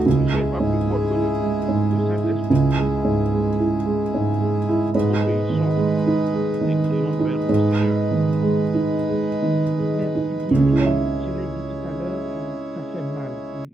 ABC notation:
X:1
M:3/4
L:1/8
Q:1/4=71
K:C#m
V:1 name="Harmonium"
[G,EG]6- | [G,EG]6 | [G,DB]6- | [G,DB]6 |
[G,Ec]6 |]
V:2 name="Felt piano" clef=bass
(3C,, G, G,, (3G, E G, (3G,, G, E | (3C,, G, G,, (3G, E G, (3G,, G, E | (3G,, G, D, (3G, D G, (3D, G, D | (3G,, G, D, (3G, D G, (3D, G, D |
[C,,C,G,Ece]6 |]